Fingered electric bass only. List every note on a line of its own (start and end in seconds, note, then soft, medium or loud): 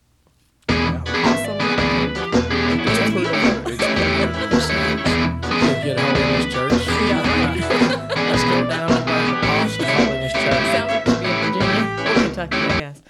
0.69 1.10 E1 medium
1.23 1.65 G#1 medium
1.78 2.19 D2 medium
2.33 2.74 E1 medium
2.87 3.28 A1 medium
3.42 3.83 C#2 medium
3.96 4.38 E2 medium
4.51 4.93 D#2 medium
5.06 5.47 E1 medium
5.60 6.02 G#1 medium
6.15 6.56 D2 medium
6.70 7.11 E1 medium
7.24 7.65 E1 medium
7.79 8.20 G#1 medium
8.34 8.75 B1 medium
8.88 9.29 B1 medium
9.42 9.84 A1 medium
9.97 10.38 C#2 medium
10.52 10.93 G1 medium
11.06 11.47 A1 medium
11.60 12.02 A1 medium
12.15 12.56 C#2 medium
12.69 12.80 E2 medium